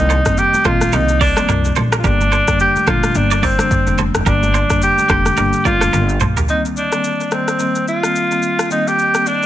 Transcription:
Already playing: upright bass C2, marimba D#3 G3 A#3 C4, tenor saxophone D#4
0.10 clean electric guitar A4 C5, shaker
0.25 marimba D#3 G3 A#3 C4, kick, cross-stick, mid tom, shaker
0.37 tenor saxophone G4, shaker
0.54 high conga, shaker
0.65 upright bass A#1, marimba D#3 G3 A#3 C4, tenor saxophone F4, clean electric guitar A4 C5, kick, cross-stick, high conga, low conga, shaker
0.81 cross-stick, high conga, shaker
0.93 upright bass C2, marimba D#3 G3 A#3 C4, tenor saxophone D#4, clean electric guitar G4 A#4, shaker
1.09 shaker
1.21 tenor saxophone D4, clean electric guitar A#4 D5, kick, open hi-hat, shaker
1.36 marimba D#3 G3 A#3 C4, clean electric guitar A4 C5, cross-stick, high conga, shaker
1.49 upright bass C2, clean electric guitar G4 A#4, mid tom, shaker
1.65 shaker
1.76 upright bass A#1, clean electric guitar A4 C5, high conga, low conga, shaker
1.92 clean electric guitar G4 A#4, cross-stick, shaker
1.99 tenor saxophone F4
2.04 upright bass G1, marimba D3 G3 A#3 D4, tenor saxophone D4, clean electric guitar G4 A#4, kick, low conga, shaker
2.21 high conga, shaker
2.32 clean electric guitar A4 C5, shaker
2.48 marimba D3 G3 A#3 D4, kick, cross-stick, mid tom, shaker
2.60 tenor saxophone G4, shaker
2.76 high conga, shaker
2.87 upright bass A#1, marimba D3 G3 A#3 D4, tenor saxophone F4, clean electric guitar A4 C5, kick, cross-stick, high conga, low conga, shaker
3.03 cross-stick, high conga, shaker
3.15 upright bass G1, marimba D3 G3 A#3 D4, tenor saxophone D4, shaker
3.31 clean electric guitar A#4 D5, shaker
3.43 tenor saxophone C4, clean electric guitar A#4 D5, kick, open hi-hat, shaker
3.59 marimba D3 G3 A#3 D4, cross-stick, high conga, shaker
3.71 kick, mid tom, shaker
3.86 upright bass F1, marimba D3 G3 A#3 D4, shaker
3.98 clean electric guitar A4 C5, high conga, low conga, shaker
4.15 upright bass F1, cross-stick, shaker
4.26 upright bass G1, marimba D3 G3 A#3 D4, tenor saxophone D4, clean electric guitar G4 A#4, kick, low conga, shaker
4.43 high conga, shaker
4.54 clean electric guitar A4 C5, shaker
4.70 marimba D3 G3 A#3 D4, kick, cross-stick, mid tom, shaker
4.82 tenor saxophone G4, shaker
4.98 high conga, shaker
5.09 upright bass F1, marimba D3 G3 A#3 D4, tenor saxophone G4, clean electric guitar A4 C5, kick, cross-stick, high conga, low conga, shaker
5.25 cross-stick, high conga, shaker
5.37 upright bass G1, marimba D3 G3 A#3 D4, clean electric guitar G4 A#4, shaker
5.53 shaker
5.65 upright bass G1, tenor saxophone F4, clean electric guitar A#4 D5, kick, high conga, shaker
5.81 upright bass F1, marimba D3 G3 A#3 D4, clean electric guitar A4 C5, cross-stick, high conga, shaker
5.93 upright bass G1, clean electric guitar G4 A#4, high tom, shaker
6.09 shaker
6.20 upright bass A#1, clean electric guitar A4 C5, mid tom, high conga, low conga, shaker
6.37 clean electric guitar G4 A#4, floor tom, shaker
6.48 marimba D#3 G3 A#3 C4, tenor saxophone D#4, shaker
6.65 shaker
6.77 tenor saxophone D4, shaker
6.92 marimba D#3 G3 A#3 C4, cross-stick, shaker
7.04 shaker
7.20 shaker
7.31 marimba D#3 G3 A#3 C4, tenor saxophone C4, cross-stick, shaker
7.48 cross-stick, shaker
7.59 marimba D#3 G3 A#3 C4, shaker
7.75 shaker
7.88 tenor saxophone F4, shaker
8.03 marimba D#3 G3 A#3 C4, cross-stick, shaker
8.16 shaker
8.31 marimba D#3 G3 A#3 C4, shaker
8.42 shaker
8.59 cross-stick, shaker
8.70 marimba D#3 G3 A#3 C4, tenor saxophone D#4, shaker
8.88 tenor saxophone G4, shaker
8.99 shaker
9.14 marimba D#3 G3 A#3 C4, cross-stick, shaker
9.26 tenor saxophone D4, shaker

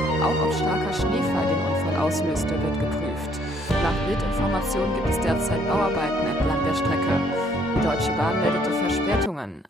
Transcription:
Already playing: tuba D#2, double bass section D#2, cello section D#2
0.08 viola section F#4 F#5, french horn section A#4, violin section A#5
0.31 viola section A#4 D#5
0.53 viola section F#4 F#5, french horn section F#4, violin section F#5
0.77 viola section A#4 D#5
0.87 french horn section F#4, violin section F#5
0.98 tuba F#1, double bass section F#1, cello section F#2, trombone section F#3 A#3, french horn section C#4, violin section C#5, viola section C#5 F#5, taiko
1.22 viola section A#4 A#5, taiko low-mid
1.44 viola section C#5 F#5, taiko low-mid
1.68 viola section A#4 A#5
1.89 french horn section D#4, viola section C#5 F#5, violin section D#5
2.12 viola section A#4 A#5
2.34 double bass section D2, cello section D2, tuba D2, trombone section F#3 A3, french horn section D4, viola section F#4 F#5, violin section D5, taiko, reverse cymbal
2.58 viola section A4 A5, taiko low-mid
2.80 viola section F#4 F#5, taiko low-mid
3.03 viola section A4 A5
3.26 viola section F#4 F#5
3.48 viola section A4 A5
3.69 double bass section G1, tuba G1, cello section G2, trombone section G3 A#3, french horn section D4, viola section D4 G5, violin section D5, trumpet section D5, concert bass drum, taiko, crash, impact
3.92 double bass section G1, tuba G1, cello section G2, viola section A#4, taiko low-mid
4.15 double bass section G1, tuba G1, cello section G2, viola section G4, violin section A#4, taiko low-mid
4.37 tuba G1, double bass section G1, cello section G2, viola section D4
4.59 french horn section C4, violin section C5, trumpet section C5
4.83 tuba G1, double bass section G1, cello section G2, viola section G4
5.05 tuba D#2, cello section D#2, double bass section D#2, french horn section A#3, viola section D#4 F#5, violin section A#4 D#5, trumpet section A#4, taiko
5.28 double bass section D#2, tuba D#2, cello section D#2, viola section A#4, taiko low-mid
5.50 double bass section D#2, cello section D#2, tuba D#2, french horn section A#3, viola section F#4, violin section A#4, trumpet section A#4, taiko low-mid
5.73 double bass section D#2, tuba D#2, cello section D#2, viola section D#4
5.96 trombone section F#3, french horn section D#4, trumpet section D#5, violin section D#5
6.18 tuba D#2, double bass section D#2, cello section D#2, viola section F#4
6.39 tuba F#1, double bass section F#1, cello section F#2, trombone section A#3, french horn section C#4, viola section C#4, violin section C#5, trumpet section C#5, taiko
6.63 tuba F#1, double bass section F#1, cello section F#2, viola section A#4, taiko low-mid
6.85 tuba F#1, double bass section F#1, cello section F#2, viola section F#4, violin section A#4, taiko low-mid
7.08 double bass section F#1, tuba F#1, cello section F#2, viola section C#4
7.29 french horn section A#3, trumpet section A#4, violin section A#4 C#5
7.53 tuba F#1, double bass section F#1, cello section F#2, viola section F#4
7.75 tuba D2, cello section D2, double bass section D2, trombone section F#3 A3, french horn section A3, viola section D4 F#5, trumpet section A4, violin section A4 F#5, taiko
7.98 tuba D2, cello section D2, double bass section D2, viola section A4, taiko low-mid
8.21 cello section D2, tuba D2, double bass section D2, french horn section A3, viola section F#4, trumpet section A4, violin section A4 D5, taiko low-mid
8.43 double bass section D2, tuba D2, cello section D2, viola section D4
8.66 french horn section D4, violin section A4 D5, trumpet section D5
8.89 double bass section D2, tuba D2, cello section D2, viola section F#4
9.10 double bass section G1, tuba G1, cello section G2, trombone section G3 A#3, viola section D4 G5, french horn section G4, violin section A#4 G5, trumpet section G5, taiko

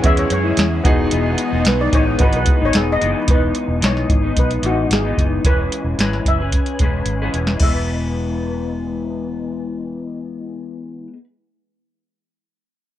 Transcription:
Already playing: string machine C#3 E3 G#3 C#4, upright piano B3 C#4 E4 G#4
0.02 fingered electric bass E2, clean electric guitar E3 G#3 C#4 E4, upright piano B3 C#4 E4 G#4, steel pan E5, kick, closed hi-hat
0.17 steel pan C#5, closed hi-hat
0.30 fingered electric bass F#2, steel pan C#5, closed hi-hat
0.43 clean electric guitar G#3 C#4 E4
0.57 fingered electric bass E2, snare, closed hi-hat
0.83 fingered electric bass E1, clean electric guitar E3 G#3 B3 D#4, string machine G#3 B3 D#4, upright piano B3 D#4 F#4 G#4, kick, closed hi-hat
1.10 fingered electric bass E1, clean electric guitar E3 G#3 B3 D#4, closed hi-hat
1.38 closed hi-hat
1.51 fingered electric bass E1, clean electric guitar G#3 B3 D#4
1.65 fingered electric bass B1, steel pan B4, snare, closed hi-hat
1.81 steel pan D5
1.92 fingered electric bass A1, clean electric guitar E3 G#3 B3 D#4, steel pan C#5, kick, closed hi-hat
2.18 fingered electric bass G#1, clean electric guitar E3 G#3 B3 D#4, upright piano B3 D#4 F#4 B4, kick, closed hi-hat
2.23 steel pan B4
2.33 fingered electric bass B1, steel pan B4, closed hi-hat
2.46 kick, closed hi-hat
2.60 fingered electric bass G#1, clean electric guitar G#3 B3 D#4
2.65 steel pan C#5
2.73 fingered electric bass E1, steel pan G#4, snare, closed hi-hat
2.92 steel pan D#5
3.01 fingered electric bass F#1, clean electric guitar E3 G#3 B3 D#4, closed hi-hat
3.28 fingered electric bass E1, clean electric guitar E3 G#3 B3 D#4, steel pan B4, kick, closed hi-hat
3.55 closed hi-hat
3.68 fingered electric bass E1
3.81 fingered electric bass B1, clean electric guitar E3 G#3 B3 D#4, snare, closed hi-hat
3.85 steel pan C#5
3.97 snare
4.09 fingered electric bass G#1, kick, closed hi-hat
4.22 clean electric guitar G#3 B3 D#4
4.36 fingered electric bass B1, steel pan B4, kick, closed hi-hat
4.51 closed hi-hat
4.62 fingered electric bass A1, clean electric guitar E3 G#3 B3 D#4, steel pan F#4, closed hi-hat
4.89 fingered electric bass G#1, steel pan G#4, snare, closed hi-hat
5.04 clean electric guitar E3 G#3 B3 D#4
5.18 fingered electric bass F#1, kick, closed hi-hat
5.44 fingered electric bass E1, clean electric guitar E3 G#3 C#4 G#4 B4, steel pan B4, kick, closed hi-hat
5.72 closed hi-hat
5.84 fingered electric bass E1
5.98 fingered electric bass G#1, clean electric guitar E3 G#3 C#4 G#4 B4, snare, closed hi-hat
6.13 snare
6.25 fingered electric bass F#1, steel pan E5, kick, closed hi-hat
6.40 clean electric guitar C#4 G#4 B4
6.52 kick, closed hi-hat
6.66 closed hi-hat
6.79 fingered electric bass E1, clean electric guitar G#3 C#4 G#4, kick, closed hi-hat
6.84 clean electric guitar B4
7.06 fingered electric bass G#1, closed hi-hat
7.22 clean electric guitar E3 G#3 C#4 G#4 B4
7.34 fingered electric bass E1, closed hi-hat
7.47 snare
7.57 fingered electric bass E1, clean electric guitar E3, kick, crash
7.63 clean electric guitar G#3 B3, steel pan E5
7.74 clean electric guitar B4

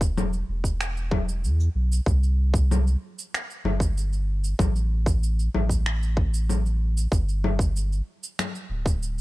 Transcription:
Already playing: sub bass E1
0.01 kick, cabasa
0.18 low conga, cabasa
0.33 cabasa
0.49 sub bass E1
0.64 kick, cabasa
0.81 finger snap, cabasa
0.97 cabasa
1.11 kick, low conga
1.29 cabasa
1.44 sub bass E2, cabasa
1.60 cabasa
1.75 sub bass B1
1.92 cabasa
2.06 sub bass C2, kick, cabasa
2.23 cabasa
2.54 kick, cabasa
2.71 low conga, cabasa
2.87 cabasa
3.19 cabasa
3.34 finger snap, cabasa
3.50 cabasa
3.64 sub bass G1, low conga
3.80 kick, cabasa
3.98 cabasa
4.13 cabasa
4.44 cabasa
4.59 sub bass A1, kick, low conga, cabasa
4.76 cabasa
5.06 kick, cabasa
5.23 cabasa
5.39 cabasa
5.54 sub bass A1, low conga
5.69 kick, cabasa
5.86 finger snap
6.03 cabasa
6.17 kick
6.34 cabasa
6.49 low conga, cabasa
6.66 cabasa
6.97 cabasa
7.12 sub bass G1, kick, cabasa
7.29 cabasa
7.44 low conga
7.59 kick, cabasa
7.76 cabasa
7.92 cabasa
8.23 cabasa
8.39 finger snap, low conga, cabasa
8.55 cabasa
8.70 sub bass D1
8.86 kick, cabasa
9.03 cabasa

